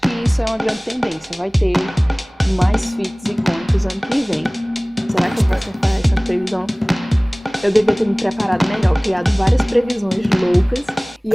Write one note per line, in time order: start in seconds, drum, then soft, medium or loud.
0.04 snare loud
0.04 clap medium
0.26 kick loud
0.26 closed hi-hat medium
0.47 closed hi-hat medium
0.60 cross-stick medium
0.69 cross-stick medium
0.69 open hi-hat loud
0.90 closed hi-hat medium
1.03 cross-stick medium
1.11 closed hi-hat medium
1.24 closed hi-hat soft
1.33 closed hi-hat medium
1.54 kick medium
1.54 closed hi-hat medium
1.76 snare loud
1.76 clap medium
1.88 cross-stick medium
1.97 kick loud
1.97 closed hi-hat medium
2.10 cross-stick medium
2.19 closed hi-hat medium
2.40 kick medium
2.40 cross-stick medium
2.40 open hi-hat loud
2.61 kick loud
2.61 closed hi-hat medium
2.61 muted conga soft
2.74 cross-stick medium
2.74 high conga medium
2.83 closed hi-hat medium
3.04 closed hi-hat medium
3.25 closed hi-hat medium
3.25 muted conga medium
3.38 high conga loud
3.47 snare loud
3.47 clap medium
3.69 kick loud
3.69 closed hi-hat medium
3.90 closed hi-hat medium
4.03 cross-stick medium
4.12 cross-stick medium
4.12 open hi-hat medium
4.33 closed hi-hat medium
4.33 muted conga medium
4.45 cross-stick medium
4.45 high conga loud
4.54 closed hi-hat medium
4.76 closed hi-hat medium
4.97 closed hi-hat medium
4.97 muted conga medium
5.09 high conga medium
5.19 snare loud
5.19 clap loud
5.31 cross-stick medium
5.40 kick loud
5.40 closed hi-hat medium
5.53 cross-stick medium
5.62 closed hi-hat medium
5.74 muted conga soft
5.83 kick medium
5.83 cross-stick medium
5.83 open hi-hat medium
6.04 kick loud
6.04 closed hi-hat medium
6.04 muted conga medium
6.17 cross-stick medium
6.17 high conga loud
6.26 closed hi-hat medium
6.47 closed hi-hat medium
6.69 closed hi-hat medium
6.69 muted conga medium
6.81 high conga loud
6.90 snare loud
6.90 clap medium
7.11 kick loud
7.11 closed hi-hat medium
7.33 closed hi-hat medium
7.46 cross-stick medium
7.54 cross-stick medium
7.54 open hi-hat medium
7.76 closed hi-hat medium
7.76 muted conga medium
7.88 cross-stick medium
7.88 high conga loud
7.97 closed hi-hat medium
8.19 closed hi-hat medium
8.31 closed hi-hat soft
8.40 closed hi-hat medium
8.40 muted conga medium
8.52 high conga medium
8.61 snare loud
8.61 clap medium
8.74 cross-stick medium
8.83 kick loud
8.83 closed hi-hat medium
8.96 cross-stick medium
9.04 closed hi-hat medium
9.17 muted conga soft
9.26 kick medium
9.26 cross-stick medium
9.26 open hi-hat medium
9.47 kick loud
9.47 closed hi-hat medium
9.47 muted conga medium
9.59 cross-stick medium
9.59 high conga loud
9.68 closed hi-hat medium
9.90 closed hi-hat medium
10.11 closed hi-hat medium
10.11 muted conga medium
10.25 high conga loud
10.33 snare loud
10.33 clap medium
10.54 kick loud
10.54 closed hi-hat medium
10.76 closed hi-hat medium
10.89 cross-stick medium
10.97 cross-stick medium
10.97 open hi-hat medium